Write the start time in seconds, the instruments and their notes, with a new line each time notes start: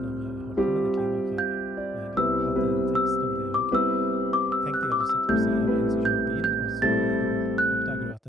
Already playing: grand piano C2 C3 G3 C4 F4 C5, celesta F6
0.57 grand piano G3 C4 F4 G4
0.97 grand piano G5
1.37 grand piano F5, celesta G6
1.77 grand piano D5
2.17 grand piano C2 C3 G3 B3 C4 E4 B4, celesta E6
2.55 grand piano G3 B3 C4 E4 B4
2.95 celesta E6
3.54 celesta D6
3.71 grand piano G3 B3 C4 E4 B4, celesta E6
4.33 celesta D6
4.52 celesta E6
4.74 celesta F#6
4.83 celesta E6
4.92 celesta D6
5.00 celesta E6
5.09 celesta E6
5.28 grand piano A1 A2 G3 A3 C4 E4 A4, celesta G6
5.66 grand piano G3 A3 C4 E4 B4
6.05 celesta G6
6.44 celesta G6
6.82 grand piano G3 A3 C4 E4 A4, celesta A6
7.58 celesta F#6